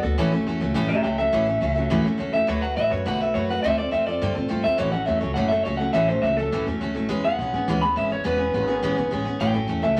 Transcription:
0.03 upright bass D2, steel-string acoustic guitar B3 F#4 A4
0.18 upright bass A1, steel-string acoustic guitar A2 E3 F#3 A3 C#4 A4
0.32 steel-string acoustic guitar F#3 A3 C#4 A4
0.47 upright bass E2, steel-string acoustic guitar F#3 A3 C#4 A4
0.60 upright bass C#2, steel-string acoustic guitar F#3 A3 C#4 A4
0.74 upright bass F#1, steel-string acoustic guitar A2 E3 F#3 A3 C#4 A4
0.88 steel-string acoustic guitar F#3 A3 C#4 A4, clean electric guitar G4 E5
1.03 upright bass C#2, steel-string acoustic guitar F#3 A3 C#4 A4, clean electric guitar E5 G5
1.18 steel-string acoustic guitar F#3 A3 C#4 A4, clean electric guitar E5
1.33 upright bass A1, steel-string acoustic guitar A2 E3 F#3 A3 C#4 A4
1.46 steel-string acoustic guitar F#3 A3 C#4 A4
1.61 upright bass C#2, steel-string acoustic guitar F#3 A3 C#4 A4
1.76 steel-string acoustic guitar F#3 A3 C#4 A4
1.90 upright bass D2, steel-string acoustic guitar A2 E3 F#3 A3 C#4 A4
2.04 upright bass E2, steel-string acoustic guitar F#3 A3 C#4 A4
2.17 upright bass D2, steel-string acoustic guitar F#3 A3 C#4 A4
2.33 upright bass E2, steel-string acoustic guitar F#3 A3 C#4 A4, clean electric guitar E5
2.47 upright bass D2, steel-string acoustic guitar D3 F#3 A3 F#4 B4, clean electric guitar C#5
2.61 steel-string acoustic guitar A3 F#4 B4, clean electric guitar F#5
2.77 upright bass A2, steel-string acoustic guitar F#3 A3 F#4 B4, clean electric guitar E5
2.91 upright bass F#2, steel-string acoustic guitar A3 F#4 B4, clean electric guitar C#5
3.06 upright bass B1, steel-string acoustic guitar D3 F#3 A3 F#4 B4, clean electric guitar F#5
3.20 steel-string acoustic guitar A3 F#4 B4, clean electric guitar E5
3.34 upright bass F#2, steel-string acoustic guitar F#3 A3 F#4 B4, clean electric guitar C#5
3.49 steel-string acoustic guitar A3 F#4 B4, clean electric guitar F#5
3.62 upright bass D2, steel-string acoustic guitar D3 A3 C4 F4 A4, clean electric guitar E5
3.77 steel-string acoustic guitar C4 F4 A4, clean electric guitar D5
3.91 upright bass F2, steel-string acoustic guitar A3 C4 F4 A4, clean electric guitar E5
4.07 steel-string acoustic guitar C4 F4 A4, clean electric guitar D5
4.21 upright bass G2, steel-string acoustic guitar D3 A3 C4 F4 A4
4.35 upright bass A2, steel-string acoustic guitar C4 F4 A4
4.48 upright bass G2, steel-string acoustic guitar A3 C4 F4 A4
4.64 upright bass D2, steel-string acoustic guitar C4 F4 A4, clean electric guitar E5
4.78 upright bass A1, steel-string acoustic guitar A2 E3 F#3 A3 C#4 A4, clean electric guitar C#5
4.91 steel-string acoustic guitar F#3 A3 C#4 A4, clean electric guitar F#5
5.06 upright bass E2, steel-string acoustic guitar F#3 A3 C#4 A4, clean electric guitar E5
5.19 upright bass C#2, steel-string acoustic guitar A3 C#4 A4, clean electric guitar C#5
5.23 steel-string acoustic guitar F#3
5.34 upright bass F#1, steel-string acoustic guitar A2 E3 F#3 A3 C#4 A4, clean electric guitar F#5
5.48 steel-string acoustic guitar A3 C#4 A4, clean electric guitar E5
5.53 steel-string acoustic guitar F#3
5.63 upright bass C#2, steel-string acoustic guitar F#3 A3 C#4, clean electric guitar C#5
5.67 steel-string acoustic guitar A4
5.77 steel-string acoustic guitar F#3 A3 C#4 A4, clean electric guitar F#5
5.93 upright bass A1, steel-string acoustic guitar A2 E3 F#3 A3 C#4 A4, clean electric guitar E5
6.08 steel-string acoustic guitar F#3 A3 C#4 A4, clean electric guitar C5
6.22 upright bass C#2, steel-string acoustic guitar F#3 A3 C#4 A4, clean electric guitar E5
6.37 steel-string acoustic guitar F#3 A3 C#4 A4, clean electric guitar A4
6.52 upright bass D2, steel-string acoustic guitar A2 E3 F#3 A3 C#4 A4
6.66 upright bass E2, steel-string acoustic guitar F#3 A3 C#4 A4
6.81 upright bass D2, steel-string acoustic guitar F#3 A3 C#4 A4
6.94 upright bass A1, steel-string acoustic guitar F#3 A3 C#4 A4
7.09 upright bass E1, steel-string acoustic guitar E3 G#3 B3 C#4 G#4
7.24 steel-string acoustic guitar B3 C#4 G#4, clean electric guitar F#5
7.39 upright bass B1, steel-string acoustic guitar G#3 B3 C#4 G#4
7.53 upright bass G#1, steel-string acoustic guitar B3 C#4 G#4
7.68 upright bass D2, steel-string acoustic guitar E3 G#3 B3 C#4 G#4
7.81 steel-string acoustic guitar B3 C#4 G#4, clean electric guitar B5
7.96 upright bass G#1, steel-string acoustic guitar G#3 B3 C#4 G#4, clean electric guitar E5
8.10 steel-string acoustic guitar B3 C#4 G#4, clean electric guitar C#5
8.24 upright bass E1, steel-string acoustic guitar E3 G#3 B3 C#4 G#4, clean electric guitar B4
8.38 steel-string acoustic guitar B3 C#4 G#4
8.53 upright bass G#1, steel-string acoustic guitar G#3 B3 C#4 G#4
8.68 steel-string acoustic guitar B3 C#4 G#4
8.82 upright bass A1, steel-string acoustic guitar E3 G#3 B3 C#4 G#4
8.96 upright bass B1, steel-string acoustic guitar B3 C#4 G#4
9.11 upright bass A1, steel-string acoustic guitar G#3 B3 C#4 G#4
9.25 upright bass G#1, steel-string acoustic guitar B3 C#4 G#4
9.40 upright bass A1, steel-string acoustic guitar A2 E3 F#3 A3 C#4 A4, clean electric guitar G5
9.54 steel-string acoustic guitar F#3 A3 C#4 A4
9.67 upright bass E2, steel-string acoustic guitar F#3 A3 C#4 A4
9.82 upright bass C#2, steel-string acoustic guitar F#3 A3 C#4 A4, clean electric guitar E5
9.97 steel-string acoustic guitar A2

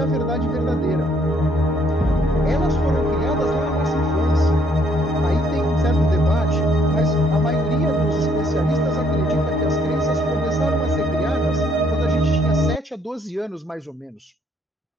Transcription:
Already playing: synth drone D#2 D#3, ambient pad C#4 D#4 G#4 A#4, synth texture D#5
2.01 impact

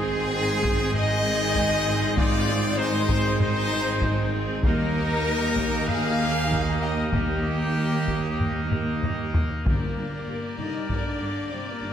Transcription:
Already playing: double bass section G#1, tuba G#1, cello section G#2, trombone section D#3 G#3, violin section C4 G#4, pipe organ C4 D#4 G#4 C5, french horn section C4 D#4, flute G#4, trumpet section G#4
0.02 viola section C4 G#4
0.33 viola section G#3 D#4
0.63 viola section C4 G#4, taiko
0.93 viola section G#3 D#4, violin section G#4 D#5, flute D#5, trumpet section D#5, taiko low-mid
1.26 viola section C4 G#4
1.56 viola section G#3 D#4, taiko
1.87 viola section C4 G#4
2.17 viola section G#3 D#4, violin section F4 D5, flute D5, trumpet section D5, taiko
2.49 viola section C4 G#4
2.78 viola section G#3 D#4, violin section D#4 C5, flute C5, trumpet section C5
3.09 viola section C4 G#4, taiko
3.39 viola section G#3 D#4, violin section D#4 C5, flute C5, trumpet section C5, taiko low-mid
3.72 viola section C4 G#4
4.02 viola section G#3 D#4, taiko
4.34 viola section C4 G#4
4.63 tuba D#2, cello section D#2, double bass section D#2, trombone section D#3 A#3, viola section G3 D#4, french horn section A#3 D#4, pipe organ A#3 D#4 A#4 D#5, violin section D#4 A#4, flute A#4, trumpet section A#4, taiko
4.97 viola section A#3 G4
5.27 viola section G3 D#4
5.57 viola section A#3 G4, taiko
5.88 viola section A#3 D#4, violin section G#4 F5, trumpet section F5, flute F5, taiko low-mid
6.20 viola section A#3 G5
6.51 viola section A#3 D#4, taiko
6.82 viola section A#3 G4, violin section G4 D#5, trumpet section D#5, flute D#5
7.12 violin section A#3 G4, viola section D#4, trumpet section G4, flute G4, taiko
7.16 viola section G3
7.47 viola section A#3 G4
7.78 viola section G3 D#4
8.08 viola section A#3 G4, taiko
8.40 viola section G3 D#4, taiko low-mid
8.72 viola section A#3 G4, taiko low-mid
9.03 viola section G3 D#4, taiko low-mid
9.34 viola section A#3 G4, taiko low
9.65 double bass section G1, tuba G1, timpani G2, cello section G2, trombone section A#2, french horn section A#3, pipe organ A#3 G4 A#4, violin section A#4 D5, viola section A#4 D5, taiko
9.97 tuba G1, double bass section G1, cello section G2, viola section D4
10.27 tuba G1, double bass section G1, cello section G2, viola section G4
10.58 tuba G1, double bass section G1, cello section G2, viola section D3, trombone section G3, french horn section D#4, violin section D#5, taiko mid
10.88 tuba G1, double bass section G1, cello section G2, trombone section D3, french horn section D4, viola section A#4, violin section D5, taiko
11.21 double bass section G1, tuba G1, cello section G2, viola section D4
11.51 double bass section G1, tuba G1, cello section G2, trombone section C3, french horn section C4, viola section G4, violin section C5
11.70 trombone section A#2, french horn section A#3, violin section A#4
11.81 double bass section G1, tuba G1, cello section G2, viola section D4

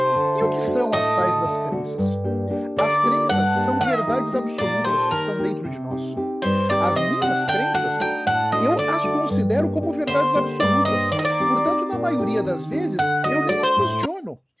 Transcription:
Already playing: nylon-string guitar C3 G4, bouzouki A3 C5
0.15 nylon-string guitar D3
0.41 nylon-string guitar A3 D4 F#4
0.66 nylon-string guitar A3 D4 F#4
0.92 nylon-string guitar A2, bouzouki A3 D#5
1.18 nylon-string guitar D3 A3 F#4
1.45 nylon-string guitar D3
1.71 nylon-string guitar A3 D4 F#4
1.98 nylon-string guitar G2
2.24 nylon-string guitar A#3 D4 G4
2.50 nylon-string guitar A#3 D4 G4
2.76 nylon-string guitar D3, bouzouki A#3 D5
3.03 nylon-string guitar A#3 D4 G4
3.29 nylon-string guitar G2, bouzouki D4 F#5
3.54 nylon-string guitar A#3 D4 G4
3.80 nylon-string guitar D#3, bouzouki A#3 D#5
4.07 nylon-string guitar A#3 D#4 G4
4.32 nylon-string guitar A#3 D#4 G4
4.58 nylon-string guitar A#2, bouzouki A#3 D5
4.84 bouzouki A3 C5, nylon-string guitar A#3 D#4 G4
5.11 nylon-string guitar D#3, bouzouki G3 A#4
5.38 nylon-string guitar A#3 D#4 G4
5.64 nylon-string guitar C3
5.90 nylon-string guitar C4 D#4 G4
6.16 nylon-string guitar C4 D#4 G4
6.42 nylon-string guitar G2, bouzouki G3 C5
6.69 bouzouki A#3 D5, nylon-string guitar C4 D#4 G4
6.96 nylon-string guitar C3, bouzouki C4 D#5
7.21 nylon-string guitar C4 D#4 G4, bouzouki D4 F#5
7.47 nylon-string guitar D3, bouzouki D4 G5
7.73 nylon-string guitar A3 D4 F#4, bouzouki D4 F#5
8.00 nylon-string guitar A3 D4 F#4, bouzouki D#4 G5
8.26 nylon-string guitar A2, bouzouki D4 F#5
8.52 nylon-string guitar A3 D4 F#4, bouzouki C4 D#5
8.77 nylon-string guitar D3, bouzouki A3 D5
9.03 nylon-string guitar A3 D4 F#4
9.30 nylon-string guitar G2
9.57 nylon-string guitar A#3 D4 G4
9.82 nylon-string guitar A#3 D4 G4
10.07 nylon-string guitar D3, bouzouki G3 C5
10.35 nylon-string guitar A#3 D4 G4
10.60 nylon-string guitar G2, bouzouki A#3 D5
10.85 nylon-string guitar A#3 D4 G4, bouzouki C4 D#5
11.12 nylon-string guitar D#3, bouzouki A#3 D5
11.19 bouzouki C4 D#5
11.25 bouzouki D5
11.30 bouzouki A#3
11.39 nylon-string guitar C4 D#4 G4
11.66 nylon-string guitar C4 D#4 G4
11.92 nylon-string guitar A#2
12.18 nylon-string guitar C4 D#4 G4
12.44 nylon-string guitar D#3
12.71 nylon-string guitar C4 D#4 G4
12.99 nylon-string guitar D3, bouzouki F#5
13.24 nylon-string guitar A3 D4 F#4, bouzouki D#5
13.49 nylon-string guitar A3 D4 F#4, bouzouki D5
13.63 bouzouki C5
13.76 nylon-string guitar A2
14.02 nylon-string guitar A3 D4 F#4, bouzouki A#4

